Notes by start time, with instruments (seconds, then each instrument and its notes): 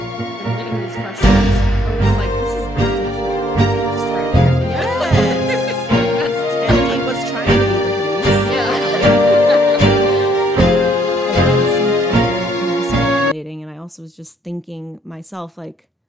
Already playing: french horn section F3 C#4, string section C#4 F4 A#4 F5, violin section F5 C#6
0.18 cello section A#2, viola section A#4
0.42 cello section A#2, french horn section F4, viola section A#4
0.69 cello section A#2, viola section G#4
0.96 cello section A#2, viola section A#4
1.21 double bass section G1, cello section G2, trombone section D3 A#3, viola section A#3 G4, string section D4 G4 A#4 D5, french horn section A#4, violin section A#5, concert bass drum, crash
1.99 double bass section G1, cello section G2, viola section A#3 G4, violin section C5 A#5
2.77 double bass section G1, cello section G2, viola section A#3 G4, french horn section G4, violin section A#4 A#5
3.06 violin section D5
3.32 violin section C5
3.56 double bass section G1, cello section G2, viola section A#3 G4, french horn section G4, violin section A#4 A#5
3.83 violin section D5
4.09 violin section D#5
4.33 double bass section F1, timpani F2, cello section F2, trombone section C3 G#3, viola section G#3 G#4, string section C4 F4 G#4 F5, french horn section C5, violin section F5
4.61 violin section G5
4.87 violin section F5
5.12 double bass section F1, cello section F2, viola section G#3 G#4, violin section F5 G#5
5.89 double bass section A#1, cello section A#2, trombone section C#3 A#3, viola section A#3 F4, string section C#4 A#4, french horn section A#4, violin section C#5 G5
6.18 violin section F5
6.42 violin section D#5
6.67 double bass section A#1, cello section A#2, viola section A#3 F4, french horn section F4, violin section C#5
6.95 violin section F5
7.23 violin section D#5
7.45 double bass section G1, cello section G2, trombone section D3 A#3, viola section A#3 G4, string section D4 G4 D5, french horn section G4, violin section D5
7.49 violin section D5
8.23 double bass section G1, cello section G2, viola section A#3 G4, french horn section G4, violin section A#4 D5
8.51 violin section C5
8.78 violin section D5
9.02 double bass section G1, cello section G2, viola section A#3 G4, violin section A#4 D5, french horn section D5
9.30 violin section C5
9.55 violin section A#4
9.78 double bass section G1, cello section G2, viola section A#3 G4, french horn section G4, violin section D5
10.07 violin section C5
10.33 violin section A#4
10.57 double bass section F1, cello section F2, trombone section F3 G#3, string section C4 F4 G#4 F5, viola section C4 G#4, violin section G#4 F5, french horn section C5
11.34 double bass section F1, cello section F2, viola section C4 G#4, french horn section G#4, violin section C5 F5
11.62 violin section D5
11.86 violin section D#5
12.11 double bass section A#1, cello section A#2, string section C#4 A#4, viola section C#4 A#4, trombone section C#4, french horn section F4, violin section C#5 F5
12.90 double bass section A#1, cello section A#2, viola section C#4, french horn section C#4, flute C#5, trumpet C#5, violin section C#5 F5
13.16 viola section C4